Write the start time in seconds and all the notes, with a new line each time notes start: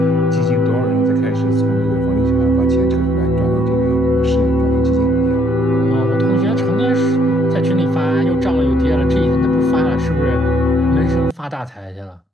Already playing: A2 E3 C4 G4 B4
1.70 D2 F#4
4.95 A2 E3 C4 G4 B4
8.19 D2 A2 E3 C4 F#4 B4